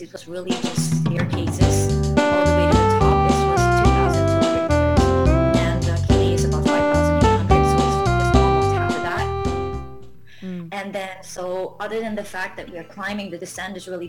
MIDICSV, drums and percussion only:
0, 0, Header, 1, 2, 480
1, 0, Start_track
1, 0, Tempo, 559180
1, 1385, Time_signature, 4, 2, 24, 8
1, 10385, End_track
2, 0, Start_track
2, 0, Title_t, "Drums"
2, 427, Note_on_c, 9, 38, 60
2, 513, Note_off_c, 9, 38, 0
2, 546, Note_on_c, 9, 38, 51
2, 632, Note_off_c, 9, 38, 0
2, 664, Note_on_c, 9, 48, 59
2, 750, Note_off_c, 9, 48, 0
2, 787, Note_on_c, 9, 48, 50
2, 873, Note_off_c, 9, 48, 0
2, 907, Note_on_c, 9, 47, 70
2, 993, Note_off_c, 9, 47, 0
2, 1024, Note_on_c, 9, 45, 72
2, 1110, Note_off_c, 9, 45, 0
2, 1140, Note_on_c, 9, 43, 81
2, 1226, Note_off_c, 9, 43, 0
2, 1262, Note_on_c, 9, 43, 75
2, 1348, Note_off_c, 9, 43, 0
2, 1381, Note_on_c, 9, 42, 85
2, 1383, Note_on_c, 9, 36, 96
2, 1384, Note_on_c, 9, 38, 103
2, 1466, Note_off_c, 9, 42, 0
2, 1469, Note_off_c, 9, 36, 0
2, 1470, Note_off_c, 9, 38, 0
2, 1623, Note_on_c, 9, 42, 75
2, 1709, Note_off_c, 9, 42, 0
2, 1743, Note_on_c, 9, 42, 46
2, 1829, Note_off_c, 9, 42, 0
2, 1862, Note_on_c, 9, 38, 92
2, 1866, Note_on_c, 9, 42, 64
2, 1948, Note_off_c, 9, 38, 0
2, 1951, Note_off_c, 9, 42, 0
2, 2109, Note_on_c, 9, 42, 69
2, 2195, Note_off_c, 9, 42, 0
2, 2334, Note_on_c, 9, 42, 92
2, 2341, Note_on_c, 9, 36, 91
2, 2346, Note_on_c, 9, 38, 119
2, 2420, Note_off_c, 9, 42, 0
2, 2427, Note_off_c, 9, 36, 0
2, 2432, Note_off_c, 9, 38, 0
2, 2583, Note_on_c, 9, 36, 83
2, 2586, Note_on_c, 9, 42, 64
2, 2669, Note_off_c, 9, 36, 0
2, 2672, Note_off_c, 9, 42, 0
2, 2824, Note_on_c, 9, 42, 73
2, 2829, Note_on_c, 9, 38, 93
2, 2909, Note_off_c, 9, 42, 0
2, 2915, Note_off_c, 9, 38, 0
2, 3064, Note_on_c, 9, 42, 66
2, 3067, Note_on_c, 9, 38, 31
2, 3150, Note_off_c, 9, 42, 0
2, 3153, Note_off_c, 9, 38, 0
2, 3188, Note_on_c, 9, 42, 39
2, 3274, Note_off_c, 9, 42, 0
2, 3301, Note_on_c, 9, 42, 88
2, 3305, Note_on_c, 9, 38, 105
2, 3306, Note_on_c, 9, 36, 96
2, 3387, Note_off_c, 9, 42, 0
2, 3391, Note_off_c, 9, 38, 0
2, 3392, Note_off_c, 9, 36, 0
2, 3548, Note_on_c, 9, 42, 77
2, 3634, Note_off_c, 9, 42, 0
2, 3669, Note_on_c, 9, 42, 49
2, 3754, Note_off_c, 9, 42, 0
2, 3789, Note_on_c, 9, 38, 91
2, 3792, Note_on_c, 9, 42, 65
2, 3875, Note_off_c, 9, 38, 0
2, 3878, Note_off_c, 9, 42, 0
2, 4038, Note_on_c, 9, 42, 71
2, 4124, Note_off_c, 9, 42, 0
2, 4264, Note_on_c, 9, 42, 85
2, 4269, Note_on_c, 9, 36, 94
2, 4276, Note_on_c, 9, 38, 108
2, 4350, Note_off_c, 9, 42, 0
2, 4355, Note_off_c, 9, 36, 0
2, 4362, Note_off_c, 9, 38, 0
2, 4511, Note_on_c, 9, 36, 88
2, 4518, Note_on_c, 9, 42, 69
2, 4597, Note_off_c, 9, 36, 0
2, 4603, Note_off_c, 9, 42, 0
2, 4753, Note_on_c, 9, 42, 85
2, 4758, Note_on_c, 9, 38, 98
2, 4839, Note_off_c, 9, 42, 0
2, 4844, Note_off_c, 9, 38, 0
2, 4992, Note_on_c, 9, 42, 69
2, 4996, Note_on_c, 9, 38, 28
2, 5078, Note_off_c, 9, 42, 0
2, 5081, Note_off_c, 9, 38, 0
2, 5118, Note_on_c, 9, 42, 42
2, 5204, Note_off_c, 9, 42, 0
2, 5234, Note_on_c, 9, 36, 101
2, 5236, Note_on_c, 9, 42, 80
2, 5240, Note_on_c, 9, 38, 98
2, 5320, Note_off_c, 9, 36, 0
2, 5322, Note_off_c, 9, 42, 0
2, 5326, Note_off_c, 9, 38, 0
2, 5473, Note_on_c, 9, 42, 75
2, 5559, Note_off_c, 9, 42, 0
2, 5592, Note_on_c, 9, 42, 44
2, 5678, Note_off_c, 9, 42, 0
2, 5713, Note_on_c, 9, 38, 97
2, 5717, Note_on_c, 9, 42, 74
2, 5799, Note_off_c, 9, 38, 0
2, 5802, Note_off_c, 9, 42, 0
2, 5957, Note_on_c, 9, 42, 66
2, 6043, Note_off_c, 9, 42, 0
2, 6188, Note_on_c, 9, 42, 95
2, 6194, Note_on_c, 9, 36, 97
2, 6200, Note_on_c, 9, 38, 123
2, 6274, Note_off_c, 9, 42, 0
2, 6280, Note_off_c, 9, 36, 0
2, 6286, Note_off_c, 9, 38, 0
2, 6436, Note_on_c, 9, 36, 86
2, 6440, Note_on_c, 9, 42, 75
2, 6522, Note_off_c, 9, 36, 0
2, 6526, Note_off_c, 9, 42, 0
2, 6675, Note_on_c, 9, 42, 75
2, 6680, Note_on_c, 9, 38, 98
2, 6761, Note_off_c, 9, 42, 0
2, 6766, Note_off_c, 9, 38, 0
2, 6912, Note_on_c, 9, 42, 73
2, 6998, Note_off_c, 9, 42, 0
2, 7034, Note_on_c, 9, 42, 47
2, 7120, Note_off_c, 9, 42, 0
2, 7154, Note_on_c, 9, 42, 82
2, 7156, Note_on_c, 9, 36, 107
2, 7157, Note_on_c, 9, 38, 112
2, 7240, Note_off_c, 9, 42, 0
2, 7242, Note_off_c, 9, 36, 0
2, 7243, Note_off_c, 9, 38, 0
2, 7394, Note_on_c, 9, 42, 72
2, 7480, Note_off_c, 9, 42, 0
2, 7633, Note_on_c, 9, 38, 96
2, 7637, Note_on_c, 9, 42, 67
2, 7719, Note_off_c, 9, 38, 0
2, 7723, Note_off_c, 9, 42, 0
2, 7881, Note_on_c, 9, 42, 70
2, 7967, Note_off_c, 9, 42, 0
2, 8108, Note_on_c, 9, 42, 88
2, 8113, Note_on_c, 9, 36, 97
2, 8120, Note_on_c, 9, 38, 114
2, 8194, Note_off_c, 9, 42, 0
2, 8198, Note_off_c, 9, 36, 0
2, 8206, Note_off_c, 9, 38, 0
2, 8352, Note_on_c, 9, 36, 78
2, 8359, Note_on_c, 9, 42, 68
2, 8438, Note_off_c, 9, 36, 0
2, 8445, Note_off_c, 9, 42, 0
2, 8593, Note_on_c, 9, 38, 47
2, 8679, Note_off_c, 9, 38, 0
2, 8707, Note_on_c, 9, 48, 56
2, 8793, Note_off_c, 9, 48, 0
2, 8828, Note_on_c, 9, 45, 73
2, 8914, Note_off_c, 9, 45, 0
2, 8952, Note_on_c, 9, 43, 74
2, 9038, Note_off_c, 9, 43, 0
2, 10385, End_track
0, 0, End_of_file